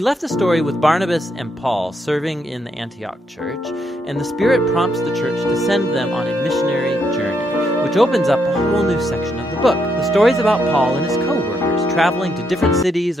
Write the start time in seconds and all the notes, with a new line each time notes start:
0.30 A#2 F3 A#3 D4 F4 A4
3.39 C4 A4
3.65 F4 D5
4.15 D4 A#4
4.41 A#2 F3 A#3 D4 F4 A4 D5 A5
4.95 A#4
5.45 A#3 D4 F4 A#4
6.01 D5
6.06 C5
6.49 A#3 D4 F4 A#4 C5
7.01 A#3 D4 F4 A4 C#5
7.14 D5
7.53 A#3 D4 F4 A4
8.07 C5
8.54 D#2 A#2 A#3 D#4 F4 G4 A#4 D#5
9.55 A#3 D#4 F4 G4 F5
9.62 D#5
10.59 A#3 D#4 F4 A#4
11.08 A#3 D#4 F4 A#4
11.60 A#3 D#4 F4 G4
12.62 F2 C3 C4 D4 F4 A4 C5 A5